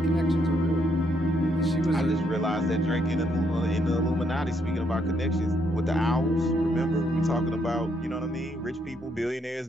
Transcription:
Already playing: E2 E3 F#3 C4 D#4
4.96 E2 E3
5.14 G3
5.32 D#4

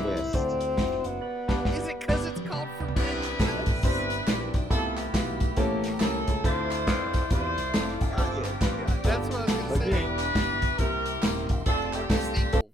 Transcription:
Already playing: C2 G2 C4 E4 G4 B4 C5 E5 C6
0.17 closed hi-hat
0.33 D2 D3 C4 D4 E4 F#4 C5 D5, kick, closed hi-hat
0.61 closed hi-hat
0.77 F1 D4 E4 F#4 C5, kick, snare, closed hi-hat
0.91 snare
1.04 F#1 B3, closed hi-hat
1.21 G4 B4 D5 B5
1.48 G1 G2 B3 D4 G4 B4, kick, snare, crash
1.65 G1 B3 D4 G4, kick, snare
2.08 G1 B3 D4 G4 B4, kick, snare, crash
2.36 high tom
2.45 high tom
2.52 B3 D4 G4, mid tom
2.80 floor tom
2.88 floor tom
2.96 C2 C3 B3 C4 D4 E4 G4 B4 D5 E5 G5, kick, crash, tambourine
3.23 clap, closed hi-hat, tambourine
3.39 B1 C4 D4 E4 G4 A4, kick, snare, clap, closed hi-hat, tambourine
3.66 A1, kick, snare, closed hi-hat, tambourine
3.83 G1 C4 D4 E4 G4 B4 C5, kick, closed hi-hat, tambourine
4.10 closed hi-hat, tambourine
4.27 A#1 C4 D4 E4 G4 B4, snare, clap, closed hi-hat, tambourine
4.54 B1, kick, closed hi-hat, tambourine
4.70 C2 C3 A3 B3 E4 F4 G4 A4 G5 B5, kick, closed hi-hat, tambourine
4.97 B3 E4 G4, clap, closed hi-hat, tambourine
5.13 B1 B3 E4 F4 G4 B4, kick, snare, clap, closed hi-hat, tambourine
5.40 kick, closed hi-hat, tambourine
5.56 A1 A2 A#3 C#4 E4 G4 A4 C#5 A#5, kick, closed hi-hat, tambourine
5.84 closed hi-hat, tambourine
6.00 C2 A#3 C#4 E4 G4 A4 A#4, snare, clap, closed hi-hat, tambourine
6.27 C#2, kick, closed hi-hat, tambourine
6.44 D2 D3 C4 D4 E4 F4 A4 C5 D5 E5 D6, kick, closed hi-hat, tambourine
6.71 clap, closed hi-hat, tambourine
6.87 F2 C4 D4 E4 F4 B4, kick, snare, clap, closed hi-hat, tambourine
7.13 kick, snare, closed hi-hat, tambourine
7.30 E2 C4 D4 E4 F4 G4 C5, kick, closed hi-hat, tambourine
7.58 C2, closed hi-hat, tambourine
7.74 F1 C4 D4 E4 F4 A4, snare, clap, closed hi-hat, tambourine
7.88 snare
8.01 F#1, kick, closed hi-hat, tambourine
8.18 G1 G2 C4 D4 F4 G4 A4 C5 G5, kick, closed hi-hat, tambourine
8.44 C4 D4 G4, clap, closed hi-hat, tambourine
8.61 A1 C4 D4 F4 G4 B4, kick, snare, clap, closed hi-hat, tambourine
8.87 kick, closed hi-hat, tambourine
9.04 G1 G2 B3 D4 F4 G4 A4 B5, kick, closed hi-hat, tambourine
9.31 closed hi-hat, tambourine
9.47 B1 B3 D4 F4 G4 A4, snare, clap, closed hi-hat, tambourine
9.62 snare
9.75 kick, closed hi-hat, tambourine
9.91 E1 E3 B3 D4 E4 G4 B4 E5 G5 D6, kick, closed hi-hat, tambourine
10.19 clap, closed hi-hat, tambourine
10.35 G1 B3 D4 E4 G4 D5, kick, snare, clap, closed hi-hat, tambourine
10.62 kick, closed hi-hat, tambourine
10.78 C2 C3 A#3 C4 E4 G4 A#4 C6, kick, closed hi-hat, tambourine
11.06 closed hi-hat, tambourine
11.22 D#1 A#3 C4 E4 G4 A#4, snare, clap, closed hi-hat, tambourine
11.36 snare
11.49 E1, kick, closed hi-hat, tambourine
11.66 F1 A3 C4 D4 F4 A4 D5 F5 C6, kick, closed hi-hat, tambourine
11.93 C4 D4 G4, clap, closed hi-hat, tambourine
12.10 C2 A3 C4 D4 F4 A4, kick, snare, clap, closed hi-hat, tambourine
12.36 kick, closed hi-hat, tambourine
12.53 C2 A3 C4 D4 F4 A4, kick, closed hi-hat, tambourine

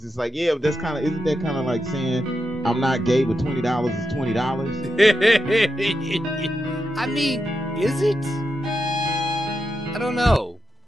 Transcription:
0.65 E3
1.05 F#3
1.46 E4
1.86 F#3
2.26 B3
2.65 F#3
3.06 E3
3.46 F#3
3.87 E4
4.26 F#3
4.66 B3
5.05 F#3
5.45 C#3
5.85 E3
6.25 D#4
6.64 E3
7.06 G#3
7.46 E3
7.85 C#3
8.24 E3
8.65 D#4 G#5
9.06 E3
9.47 G#3
9.86 E3
10.26 E1 E3 F#5

